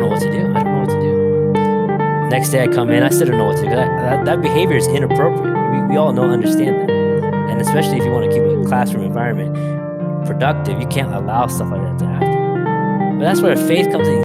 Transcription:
Already playing: G2 A#3 C4
0.00 D3
0.11 A4
0.22 G3 A#4
0.44 A#3
0.56 A4
0.66 D4 G4
0.88 G2 A#4
1.10 D3
1.33 G3
1.55 D3 A4
1.77 F3
1.89 G4
1.99 A3 A4
2.22 D4
2.33 G4
2.44 D5
2.66 D3 F4
2.88 F3 D4
3.10 A3 F4
3.32 F2 A4
3.55 C3
3.66 G4
3.77 F3 A4
3.99 A3
4.11 G4
4.22 C4 F4
4.44 F2 A4
4.66 C3
4.88 F3
5.10 D#3 G4
5.33 F3
5.44 F4
5.55 G3 A4
5.77 A#3
5.89 G4
5.99 D#4
6.22 D#3 F4
6.44 F3 D#4
6.66 G3 G4
6.88 G2 A#4
7.10 D3
7.22 A4
7.33 G3 A#4
7.55 A#3
7.67 A4
7.77 D4 G4
7.99 G2 A#4
8.22 D3
8.44 G3
8.66 D3
8.88 F3
9.11 A3
9.33 D4
9.55 D5
9.77 D3
9.99 F3
10.22 A3
10.44 F2
10.66 C3
10.88 F3
11.11 A3
11.33 C4
11.55 F2
11.77 C3
11.99 F3
12.22 D#3 G4
12.44 F3
12.55 F4
12.66 G3 A4
12.88 A#3
13.00 G4
13.11 D#4
13.33 D#3 F4
13.55 F3 D#4
13.77 G3 G4
13.99 G2 A#4

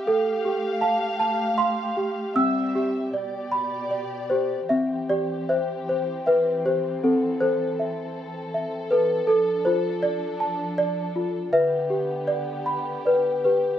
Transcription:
Already playing: G4
0.06 A3 A4 F5
0.45 G4
0.81 F5 A5
1.20 A5
1.58 F5 C6
1.97 G4
2.34 G3 C4 E5 E6
2.75 G4
3.13 B2 G4 D5
3.52 B5
3.91 D5
4.30 G4 C5
4.67 E3 C4 G4 E5
5.09 G4 D5
5.49 C5 E5
5.89 C5
6.26 B4 E5
6.65 G4 C5
7.02 C4 A4
7.40 A4 C5
7.79 E5
8.54 E5
8.91 A4 B4
9.27 F3 D4 A4
9.65 F4 C5
10.03 D5
10.40 A5
10.78 D5
11.16 F4
11.51 D3 B3 G4 B4 E5
11.90 G4
12.27 D5
12.66 B5
13.05 B4 D5
13.44 G4 B4

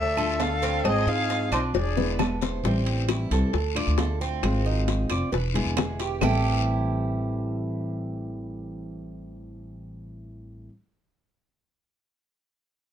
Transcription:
Already playing: D2 A4 D5 E5
0.17 A3 D4 F4 A4, low agogo, claves
0.40 D3 A3 D4 F4 A4 F5, cowbell, low timbale, low agogo, short guiro
0.62 C4, cowbell, short guiro
0.85 G#1 G#3 C4 F4 G#4 D#5, cowbell, low agogo, long guiro, claves
1.07 G#2 D#4 G#4 F5
1.29 cowbell, low timbale, low agogo, short guiro
1.51 B1 C4 D4 D#4 F4 C5, cowbell, low agogo, short guiro, claves
1.74 E1 G#4 D5, muted steel-string acoustic guitar stroke, cowbell, high bongo, long guiro
1.96 D3 G#3 B3 E4 B4, low bongo
2.19 D3 G#3 B3 E4, cowbell, low bongo, low timbale, low agogo, short guiro, claves
2.41 C5, cowbell, low bongo, short guiro
2.64 A1 E3 G3 C4 E4, high bongo, long guiro
2.86 high timbale
3.09 E4, high bongo, high timbale, low timbale, short guiro, claves
3.31 C2 G3 C4 E4 A4, high timbale, short guiro
3.53 D2, muted steel-string acoustic guitar stroke, high bongo, long guiro
3.75 A3 D4 F4 D5, high timbale, claves
3.87 D2
3.98 D3 A3 D4 F4 A4, high bongo, low bongo, high timbale, low timbale, short guiro
4.21 C4, short guiro
4.43 G#1 G#3 C4 F4, high bongo, high timbale, long guiro, claves
4.66 D#4
4.88 high bongo, high timbale, low timbale, short guiro
5.10 F1 C4 F4 D5, high bongo, high timbale, short guiro, claves
5.32 E1 B4, muted steel-string acoustic guitar stroke, high bongo, long guiro
5.54 D3 G#3 B3 E4 G#4, high bongo, high timbale
5.66 E1
5.77 D3 G#3 B3 E4, high bongo, low bongo, high timbale, low timbale, short guiro, claves
5.99 G4, high bongo, high timbale, short guiro
6.20 A1 A2 E3 G3 A3 C4 E4 G4, low bongo, low timbale, long guiro, claves

